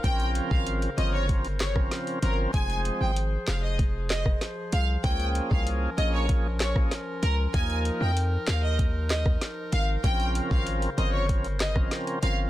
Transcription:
Already playing: woodwind section A#4
0.04 808-style bass A#1, woodwind section C#3 C5, tonewheel organ F3 C4 C#4 A#4, violin section G5, kick, closed hi-hat
0.20 closed hi-hat
0.35 closed hi-hat
0.51 808-style bass G#1, violin section F5, kick
0.67 closed hi-hat
0.82 closed hi-hat
0.97 808-style bass G1, tonewheel organ F3 C4 C#4 A#4, violin section D#5, closed hi-hat
1.13 violin section C#5
1.29 tonewheel organ F3 C4 C#4 A#4, kick, closed hi-hat
1.45 closed hi-hat
1.60 violin section C#5, snare, clap, closed hi-hat
1.76 tonewheel organ F3 C4 C#4 A#4, kick, cross-stick
1.91 snare, closed hi-hat
2.07 closed hi-hat
2.22 808-style bass G1, tonewheel organ F3 C4 C#4 A#4, violin section A#4, closed hi-hat
2.54 808-style bass F1, tonewheel organ F3 G#3 C4 G#4, woodwind section F3 G#4, violin section G#5, kick, closed hi-hat
2.70 closed hi-hat
2.85 closed hi-hat
3.01 808-style bass G#1, violin section G5
3.16 closed hi-hat
3.47 808-style bass F1, violin section F5, snare, clap, closed hi-hat
3.63 violin section D#5
3.79 kick, closed hi-hat
4.10 violin section D#5, snare, clap, closed hi-hat
4.26 kick, cross-stick
4.41 snare, closed hi-hat
4.72 808-style bass C2, violin section F5, closed hi-hat
5.04 808-style bass C#2, tonewheel organ F3 A#3 C#4 G#4, woodwind section C#4 A#4, violin section G5, kick, closed hi-hat
5.20 closed hi-hat
5.35 closed hi-hat
5.51 808-style bass C2, violin section F5, kick
5.67 closed hi-hat
5.98 808-style bass A#1, tonewheel organ F3 A#3 C#4 G#4, violin section D#5, closed hi-hat
6.14 violin section C#5
6.29 tonewheel organ F3 A#3 C#4 G#4, kick, closed hi-hat
6.60 violin section C#5, snare, clap, closed hi-hat
6.76 tonewheel organ F3 A#3 C#4 G#4, kick, cross-stick
6.91 snare, closed hi-hat
7.23 808-style bass C#2, violin section A#4, closed hi-hat
7.54 808-style bass D#2, tonewheel organ F3 A#3 D#4 A#4, woodwind section D#4, violin section G#5, kick, closed hi-hat
7.70 closed hi-hat
7.85 closed hi-hat
8.01 808-style bass F2, violin section G5
8.17 closed hi-hat
8.47 808-style bass D#2, violin section F5, snare, clap, closed hi-hat
8.63 violin section D#5
8.79 kick, closed hi-hat
9.10 violin section D#5, snare, clap, closed hi-hat
9.26 kick, cross-stick
9.41 snare, closed hi-hat
9.72 808-style bass G#1, violin section F5, closed hi-hat
10.03 808-style bass A#1, woodwind section C#3 C5, tonewheel organ F3 C4 C#4 A#4, violin section G5, kick, closed hi-hat
10.20 closed hi-hat
10.35 closed hi-hat
10.51 808-style bass G#1, violin section F5, kick
10.67 closed hi-hat
10.82 closed hi-hat
10.97 808-style bass G1, tonewheel organ F3 C4 C#4 A#4, violin section D#5, closed hi-hat
11.13 violin section C#5
11.29 tonewheel organ F3 C4 C#4 A#4, kick, closed hi-hat
11.44 closed hi-hat
11.60 violin section D#5, snare, clap, closed hi-hat
11.75 tonewheel organ F3 C4 C#4 A#4, kick, cross-stick
11.91 snare, closed hi-hat
12.07 closed hi-hat
12.22 808-style bass G1, tonewheel organ F3 C4 C#4 A#4, violin section F5, closed hi-hat

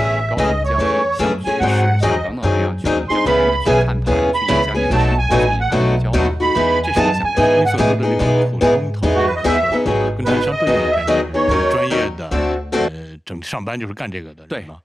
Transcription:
Already playing: upright bass A1, steel-string acoustic guitar C#3 E3 A3, accordion E5
0.00 steel-string acoustic guitar C#4 G#4
0.37 upright bass C#2, steel-string acoustic guitar C#3 E3 A3 C#4 G#4, accordion D#5
0.65 accordion C#5
0.78 upright bass E2, steel-string acoustic guitar C#3 E3 A3 C#4 G#4
1.19 upright bass F#2, steel-string acoustic guitar C#3 E3 A3 C#4 G#4
1.44 steel-string acoustic guitar C#4 G#4, accordion G#5, muted upright bass stroke
1.49 steel-string acoustic guitar A3
1.60 upright bass G#2, steel-string acoustic guitar D#3 F#3 C4 D#4 G#4, accordion F#5
2.02 upright bass E2, steel-string acoustic guitar D#3 F#3 C4 D#4 G#4, accordion D#5
2.28 muted upright bass stroke
2.43 upright bass F#2, steel-string acoustic guitar D#3 F#3 C4 D#4 G#4
2.84 upright bass D#2, steel-string acoustic guitar D#3 F#3 C4 D#4 G#4
3.09 steel-string acoustic guitar C4 D#4 G#4, accordion C6, muted upright bass stroke
3.26 upright bass C#2, steel-string acoustic guitar C#3 E3 G#3 B3 C#4 E4 G#4, accordion B5
3.65 upright bass B1, steel-string acoustic guitar C#3 E3 G#3 B3 C#4 E4 G#4, accordion G#5
4.06 upright bass D#2, steel-string acoustic guitar C#3 E3 G#3 B3 C#4 E4 G#4
4.35 accordion B5
4.48 upright bass C#2, steel-string acoustic guitar C#3 E3 G#3 B3 C#4 E4 G#4
4.75 steel-string acoustic guitar B3 C#4 G#4, accordion G#5
4.90 upright bass B1, steel-string acoustic guitar B2 F#3 A3 D#4 F#4 B4, accordion A5
5.18 accordion G#5
5.30 upright bass A1, steel-string acoustic guitar B2 F#3 A3 D#4 F#4 B4
5.61 accordion F#5
5.72 upright bass B1, steel-string acoustic guitar B2 F#3 A3 D#4 F#4 B4
6.13 upright bass D#2, steel-string acoustic guitar B2 F#3 A3 D#4 F#4 B4
6.40 steel-string acoustic guitar A3 D#4 F#4, accordion B5
6.55 upright bass E2, steel-string acoustic guitar E3 G#3 B3 D#4 G#4
6.84 accordion G#5
6.96 upright bass F#2, steel-string acoustic guitar E3 G#3 B3 D#4 G#4, accordion A5
7.22 accordion G#5, muted upright bass stroke
7.37 upright bass G#2, steel-string acoustic guitar E3 G#3 B3 D#4 G#4
7.66 accordion F#5
7.78 upright bass A2, steel-string acoustic guitar E3 G#3 B3 D#4 G#4
8.03 steel-string acoustic guitar B3 D#4 G#4
8.19 upright bass B2, steel-string acoustic guitar E3 G#3 B3 D#4 G#4
8.61 upright bass G#2, steel-string acoustic guitar E3 G#3 B3 D#4 G#4
9.02 upright bass E2, steel-string acoustic guitar E3 G#3 B3 D#4 G#4
9.15 accordion F#4
9.25 accordion B4
9.36 accordion D#5
9.44 upright bass D#2, steel-string acoustic guitar E3 G#3 B3 D#4 G#4, accordion E5
9.70 steel-string acoustic guitar B3 D#4 G#4, muted upright bass stroke
9.86 upright bass G#1, steel-string acoustic guitar D#3 F#3 B3 D#4 G#4
10.25 steel-string acoustic guitar D#3 F#3 B3 D#4 G#4, accordion B4
10.52 accordion D#5
10.67 upright bass D#2, steel-string acoustic guitar D#3 F#3 B3 D#4 G#4
10.92 accordion E5
11.07 steel-string acoustic guitar D#3 F#3 B3 D#4 G#4, accordion D#5
11.34 steel-string acoustic guitar B3 D#4 G#4, accordion C#5
11.48 upright bass D#2, steel-string acoustic guitar D#3 F#3 C#4 D#4 A#4
11.90 steel-string acoustic guitar D#3 F#3 C#4 D#4 A#4
12.31 upright bass D2, steel-string acoustic guitar D3 A3 C4 F#4 A4
12.72 steel-string acoustic guitar D3 A3 C4 F#4 A4

